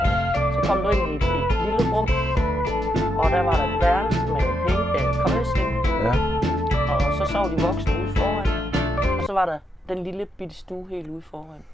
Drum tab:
CC |x---------------|----------------|----------------|----------------|
HH |--x-x-x-x-x-x-o-|x-xxx-x-x-x-x-x-|x-xxx-x-x-x-x-x-|x-xxxxx-x-x-x-x-|
SD |----o-------oo--|---oo-------oo--|---oo-------oo-o|----o-------o--o|
BD |o-----o-o-o---o-|o-----o-o-o---o-|o-----o-o-o---o-|o-----o-o-o---o-|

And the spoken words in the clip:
Ja. Så kom du ind i et, et lille rum, og der var der et værelse med hæng, øh, køjeseng, ja. og så sov de voksne ude foran. Og så var der den lille bitte stue helt ude foran.